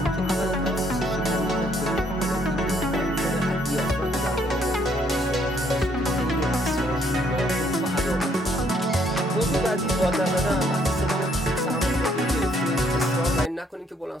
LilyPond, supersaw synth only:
\new Staff \with { instrumentName = "Supersaw synth" } { \time 4/4 \key fis \dorian \tempo 4 = 125 r8 <fis e' fis' a' cis''>8 r16 <fis e' fis' a' cis''>8 r16 <fis e' fis' a' e''>8 <fis e' fis' a' cis''>8 <fis e' fis' a' cis''>16 r8 <fis e' fis' a' cis''>16 | r8 <fis e' fis' a' cis''>8 r16 <fis e' fis' a' cis''>8 r16 <fis e' fis' a' e''>8 <fis e' fis' a' cis''>8 <fis e' fis' a' cis''>16 r8 <e' fis' a' cis''>16 | r8 <b, cis' fis' b' cis''>8 r16 <b, cis' fis' b' cis''>8 r16 <b, cis' fis' b' e''>8 <b, cis' fis' b' cis''>8 <b, cis' fis' b' cis''>16 r8 <b, cis' fis' b' cis''>16 | r8 <b, cis' fis' b' cis''>8 r16 <b, cis' fis' b' cis''>8 r16 <b, cis' fis' b' e''>8 r16 <b, cis' fis' b' dis''>8 <b, cis' fis' b' dis''>16 <fis cis' fis' b' cis''>16 r16 |
r8 <fis e' fis' a' cis''>8 r16 <fis e' fis' a' cis''>8 r16 <fis e' fis' a' e''>8 <fis e' fis' a' cis''>8 <fis e' fis' a' cis''>16 r8 <fis e' fis' a' cis''>16 | r8 <fis e' fis' a' cis''>8 r16 <fis e' fis' a' cis''>8 r16 <fis e' fis' a' e''>8 <fis e' fis' a' cis''>8 <fis e' fis' a' cis''>16 r8 <e' fis' a' cis''>16 | r8 <b, cis' fis' b' cis''>8 r16 <b, cis' fis' b' cis''>8 r16 <b, cis' fis' b' e''>8 <b, cis' fis' b' cis''>8 <b, cis' fis' b' cis''>16 r8 <b, cis' fis' b' cis''>16 | }